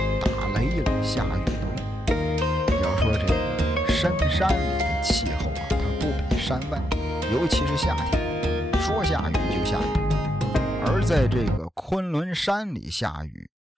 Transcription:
Already playing: upright bass G#1, grand piano G#2 C4 D#4 G#4 C5 D#5, clean electric guitar C5
0.25 upright bass G#1, kick, snare, ride
0.41 ride
0.56 upright bass G#1, floor tom, ride
0.71 ride
0.86 upright bass G#1, grand piano C4 D#4 G#4 C5 D#5, kick, ride
1.17 upright bass G#1, floor tom, ride
1.47 upright bass G#1, kick, snare, ride
1.62 floor tom
1.77 upright bass G#1, ride
2.07 upright bass D#2, grand piano D#3 A#3 D#4 F4 A#4 D#5, steel-string acoustic guitar F4, clean electric guitar A#4, kick, ride
2.38 steel-string acoustic guitar D#4, clean electric guitar C5, ride
2.68 upright bass D#2, clean electric guitar C#5, kick, snare, ride
2.83 steel-string acoustic guitar D#4, ride
2.98 upright bass D#2, clean electric guitar D#5, floor tom, ride
3.13 steel-string acoustic guitar C4, ride
3.27 upright bass D#2, steel-string acoustic guitar A#3, grand piano A#3 D#4 F4 A#4 D#5, kick, ride
3.32 clean electric guitar C5
3.58 upright bass D#2, steel-string acoustic guitar A#3, floor tom, ride
3.76 clean electric guitar C#5
3.89 upright bass D#2, kick, snare, ride
4.04 floor tom
4.19 upright bass D#2, clean electric guitar D#5, ride
4.34 floor tom
4.49 upright bass C#2, grand piano C#3 G#3 C#4 F4 G#4 C#5, steel-string acoustic guitar F4, clean electric guitar F5, kick, ride
4.79 steel-string acoustic guitar D#4, clean electric guitar F5, ride
5.10 upright bass C#2, kick, snare, ride
5.25 steel-string acoustic guitar D#4, ride
5.40 upright bass C#2, floor tom, ride
5.55 steel-string acoustic guitar C#4, ride
5.70 upright bass C#2, grand piano C#3 G#3 F4 G#4 F5, steel-string acoustic guitar C4, kick, ride
6.01 upright bass C#2, steel-string acoustic guitar C4, floor tom, ride
6.31 upright bass C#2, kick, snare, ride
6.47 floor tom
6.61 upright bass C#2, ride
6.76 floor tom
6.91 upright bass D#2, grand piano D#3 A#3 D#4 F4 A#4 D#5, steel-string acoustic guitar F4, clean electric guitar A#4, kick, ride
7.22 steel-string acoustic guitar D#4, clean electric guitar C5, ride
7.52 upright bass D#2, clean electric guitar C5, kick, snare, ride
7.68 steel-string acoustic guitar D#4
7.82 upright bass D#2, clean electric guitar A#4, floor tom, ride
7.98 steel-string acoustic guitar C4, ride
8.12 upright bass D#2, grand piano A#3 D#4 F4 A#4 D#5, steel-string acoustic guitar A#3, clean electric guitar F4, kick, ride
8.43 upright bass D#2, steel-string acoustic guitar A#3, floor tom, ride
8.73 upright bass D#2, clean electric guitar G4, kick, snare, ride
8.89 floor tom
9.04 upright bass D#2, clean electric guitar G4, ride
9.19 floor tom
9.34 upright bass G#1, grand piano G#2 C4 D#4 G#4 C5 D#5, steel-string acoustic guitar F4, clean electric guitar G#4, kick, snare
9.49 snare
9.65 steel-string acoustic guitar D#4
9.80 snare
9.95 upright bass G#1, kick, high tom
10.10 steel-string acoustic guitar D#4, high tom
10.25 upright bass G#1
10.41 steel-string acoustic guitar C4, mid tom
10.54 upright bass G#1, steel-string acoustic guitar A#3, grand piano C4 D#4 G#4 C5 D#5, kick, mid tom
10.85 upright bass G#1, steel-string acoustic guitar G#3, mid tom
11.02 mid tom
11.16 upright bass G#1, kick, mid tom
11.32 floor tom
11.46 upright bass G#1, floor tom

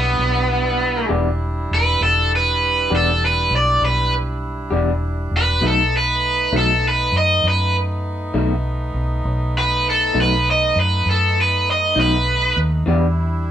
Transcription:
Already playing: fingered electric bass B1, horn section G3 D4 E4, overdriven electric guitar B3
0.19 fingered electric bass B1
1.09 fingered electric bass E1, clean electric guitar E3 B3 D4 G4
1.71 fingered electric bass E1, overdriven electric guitar B4
2.01 fingered electric bass E1, overdriven electric guitar A4
2.36 overdriven electric guitar B4
2.90 fingered electric bass E1, clean electric guitar E3 B3 D4 G4
2.95 overdriven electric guitar A4
3.25 overdriven electric guitar B4
3.51 fingered electric bass B1
3.56 overdriven electric guitar D5
3.82 fingered electric bass B1, overdriven electric guitar B4
4.71 fingered electric bass E1, clean electric guitar E3 B3 D4 G4
5.31 fingered electric bass E1
5.37 overdriven electric guitar B4
5.61 fingered electric bass B1, clean electric guitar B2 F#3 A3 D#4, horn section A3 B3 D#4
5.67 overdriven electric guitar A4
5.97 overdriven electric guitar B4
6.53 fingered electric bass B1, clean electric guitar B2 F#3 A3 D#4
6.58 overdriven electric guitar A4
6.88 overdriven electric guitar B4
7.12 fingered electric bass F#2
7.18 overdriven electric guitar D#5
7.44 fingered electric bass F#2
7.48 overdriven electric guitar B4
8.34 fingered electric bass B1, clean electric guitar B2 F#3 A3 D#4
8.94 fingered electric bass B1
9.25 fingered electric bass B1
9.58 overdriven electric guitar B4
9.90 overdriven electric guitar A4
10.14 fingered electric bass B1, clean electric guitar B2 F#3 A3 D#4
10.22 overdriven electric guitar B4
10.51 overdriven electric guitar D#5
10.76 fingered electric bass F#2
10.80 overdriven electric guitar B4
11.06 fingered electric bass F#2
11.10 overdriven electric guitar A4
11.41 overdriven electric guitar B4
11.71 overdriven electric guitar D#5
11.96 fingered electric bass B1, clean electric guitar B2 F#3 A3 D#4
12.00 overdriven electric guitar B4
12.57 fingered electric bass D#2
12.86 fingered electric bass E2, clean electric guitar E3 B3 D4 G4, horn section G3 D4 E4

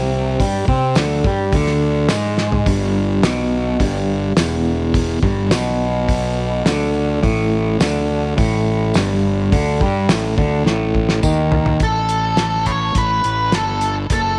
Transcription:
Already playing: fingered electric bass C2, clean electric guitar C3
0.39 fingered electric bass G2, clean electric guitar G3, kick, open hi-hat
0.68 fingered electric bass C3, clean electric guitar C4, kick
0.95 fingered electric bass D2, clean electric guitar D3, snare, open hi-hat, tambourine
1.24 fingered electric bass G2, clean electric guitar G3, kick
1.52 fingered electric bass D2, clean electric guitar D3, kick, open hi-hat
1.67 snare
2.09 fingered electric bass G#2, clean electric guitar G#3, snare, open hi-hat, tambourine
2.38 snare
2.52 floor tom
2.66 fingered electric bass G1, clean electric guitar G2, kick, open hi-hat
3.22 fingered electric bass B1, clean electric guitar B2, snare, open hi-hat, tambourine
3.79 fingered electric bass G1, clean electric guitar G2, kick, open hi-hat
4.37 fingered electric bass E1, clean electric guitar E2, snare, open hi-hat, tambourine
4.94 kick, open hi-hat
5.22 fingered electric bass G1, clean electric guitar G2, kick
5.50 fingered electric bass B1, clean electric guitar B2, snare, open hi-hat, tambourine
6.09 kick, open hi-hat
6.65 fingered electric bass D2, clean electric guitar D3, snare, open hi-hat, tambourine
7.23 fingered electric bass A1, clean electric guitar A2, kick, open hi-hat
7.80 fingered electric bass D2, clean electric guitar D3, snare, open hi-hat, tambourine
8.37 fingered electric bass A1, clean electric guitar A2, kick, open hi-hat
8.94 fingered electric bass G1, clean electric guitar G2, snare, open hi-hat, tambourine
9.52 fingered electric bass D2, clean electric guitar D3, kick, open hi-hat
9.80 fingered electric bass G2, clean electric guitar G3, kick
10.09 fingered electric bass A1, clean electric guitar A2, snare, open hi-hat, tambourine
10.37 fingered electric bass D2, clean electric guitar D3, kick
10.65 fingered electric bass A1, clean electric guitar A2, snare
10.95 kick
11.09 snare
11.23 fingered electric bass D#2, clean electric guitar D#3, kick, tambourine
11.52 floor tom
11.66 floor tom
11.80 fingered electric bass A1, lead electric guitar A4, kick, closed hi-hat
12.09 closed hi-hat
12.37 snare, closed hi-hat
12.66 lead electric guitar C#5, kick, closed hi-hat
12.94 fingered electric bass A1, lead electric guitar B4, kick, closed hi-hat
13.24 fingered electric bass A1, closed hi-hat
13.52 fingered electric bass G1, lead electric guitar A4, snare, closed hi-hat
13.81 closed hi-hat
14.10 fingered electric bass F#1, lead electric guitar A4, kick, closed hi-hat

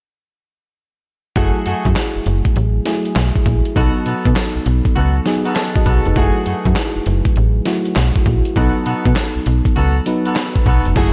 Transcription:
1.35 fm bass F#1, fm electric piano F#3 A3 E4 G#4, horn section A3 E4 F#4 G#4, kick, closed hi-hat
1.66 fm bass F#2, horn section A3 E4 F#4 G#4, closed hi-hat
1.85 fm bass F#2, kick, closed hi-hat
1.96 snare, clap, closed hi-hat
2.16 fm bass F#1
2.26 fm bass F#1, closed hi-hat
2.45 kick, closed hi-hat
2.56 fm bass A1, closed hi-hat
2.86 fm electric piano F#3 A3 E4 G#4, snare, closed hi-hat
3.05 closed hi-hat
3.16 fm bass B1, snare, clap, closed hi-hat
3.36 kick
3.46 fm bass A#1, kick, closed hi-hat
3.65 closed hi-hat
3.76 fm bass B1, fm electric piano F#3 B3 D#4 A4, horn section B3 D#4 F#4 A4, kick, closed hi-hat
4.05 fm bass B2, horn section B3 D#4 F#4 A4, closed hi-hat
4.25 fm bass B2, kick, closed hi-hat
4.36 snare, clap, closed hi-hat
4.56 fm bass B1
4.66 fm bass B1, closed hi-hat
4.85 kick, closed hi-hat
4.96 fm bass C#2, horn section B3 D#4 F#4 A4, closed hi-hat
5.26 fm electric piano F#3 B3 D#4 G#4, snare, closed hi-hat
5.45 horn section B3 D#4 F#4 A4, closed hi-hat
5.56 fm electric piano A4 F#5 A5, snare, clap, closed hi-hat
5.76 fm electric piano F#4 D#5, kick
5.86 fm bass B1, horn section B3 D#4 F#4 A4, fm electric piano F#5, kick, closed hi-hat
6.05 fm bass F1, fm electric piano D#4 B4, closed hi-hat
6.16 fm bass F#1, fm electric piano F#3 A3 E4 G#4, horn section A3 E4 F#4 G#4, kick, closed hi-hat
6.46 fm bass F#2, horn section A3 E4 F#4 G#4, closed hi-hat
6.65 fm bass F#2, kick, closed hi-hat
6.76 snare, clap, closed hi-hat
6.96 fm bass F#1
7.06 fm bass F#1, closed hi-hat
7.25 kick, closed hi-hat
7.36 fm bass A1, closed hi-hat
7.66 fm electric piano F#3 A3 E4 F#4, snare, closed hi-hat
7.85 closed hi-hat
7.96 fm bass B1, snare, clap, closed hi-hat
8.16 kick
8.26 fm bass A#1, kick, closed hi-hat
8.45 closed hi-hat
8.56 fm bass B1, fm electric piano F#3 B3 D#4 A4, horn section B3 D#4 F#4 A4, kick, closed hi-hat
8.85 fm bass B2, horn section B3 D#4 F#4 A4, closed hi-hat
9.05 fm bass B2, kick, closed hi-hat
9.16 snare, clap, closed hi-hat
9.36 fm bass B1
9.46 fm bass B1, closed hi-hat
9.65 kick, closed hi-hat
9.75 fm bass C#2, horn section B3 D#4 F#4 A4, closed hi-hat
10.06 fm electric piano F#3 B3 D#4 B4, closed hi-hat
10.25 horn section B3 D#4 F#4 A4, closed hi-hat
10.36 snare, clap, closed hi-hat
10.56 kick
10.66 fm bass B1, horn section B3 D#4 F#4 A4, kick, closed hi-hat
10.85 fm bass F1, closed hi-hat
10.96 fm bass F#1, fm electric piano F#3 A3 E4 G#4, horn section A3 E4 F#4 G#4, kick, closed hi-hat, crash

